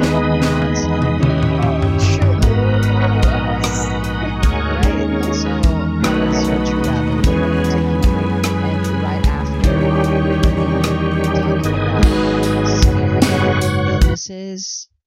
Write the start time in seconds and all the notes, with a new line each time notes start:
Already playing: B5
0.00 D#2 D#3 G#3 B3 D#4 G#4 B4 D5 D#5 G#5 D#6, snare
0.08 D#5
0.42 snare
0.62 high tom
0.83 E2
1.02 mid tom
1.20 D#2 D#3 C#4 E4 G4 C#5 G5 C#6, mid tom
1.24 E4
1.30 D#5
1.43 mid tom
1.63 mid tom
1.82 floor tom
2.02 G1, floor tom
2.22 floor tom
2.38 G#3 B3 A#4 B4, closed hi-hat
2.43 G#1 G#2 D#4 F#4 A#4 F#5 G#5 A#5, kick
2.83 closed hi-hat
3.00 C#5
3.20 A#1 D#5, kick, closed hi-hat
3.59 B3 D#4 F#4 A#4 B4
3.64 cross-stick, closed hi-hat
4.04 closed hi-hat
4.20 D#5
4.42 D2 G#4 A#4 C#5, kick, closed hi-hat
4.81 D#2 D#3 G#3 A#3 C#4 D#4 D#5 C#6, kick, closed hi-hat
4.85 A#4
5.23 closed hi-hat
5.45 B4
5.63 E2 A#4, kick, closed hi-hat
6.00 B2 D#3 A3 C#4 D#4 F#4 B4 D#5 F#5 A5
6.04 B1 D#4 B4 B5, cross-stick, closed hi-hat
6.45 closed hi-hat
6.84 D#2, closed hi-hat
7.19 G#3 C#4
7.24 E2 E3 F#3 G#3 B3 E4 B4 C#5 G#5, kick, closed hi-hat
7.28 C#4 G#4
7.64 closed hi-hat
8.03 F#2, kick, closed hi-hat
8.44 G#4 B4, cross-stick, closed hi-hat
8.84 closed hi-hat
9.24 D2, kick, closed hi-hat
9.59 G3 D#4
9.63 D#2 D#3 G3 C#4 E4 G4 C#5 D#5 G5 C#6, kick, closed hi-hat
10.04 closed hi-hat
10.43 E2, kick, closed hi-hat
10.84 cross-stick, closed hi-hat
11.24 closed hi-hat
11.63 G1 B3 G#4 D#5, closed hi-hat
11.99 G#3 D#4
12.03 G#1 G#2 F#3 G#3 B3 F#4 A#4, kick, crash, tambourine
12.13 B4
12.43 closed hi-hat, tambourine
12.82 F#1, kick, closed hi-hat
13.22 F#3 G#3 B3 F#4 C#5, snare, closed hi-hat, tambourine
13.61 closed hi-hat, tambourine
14.02 B4, kick, closed hi-hat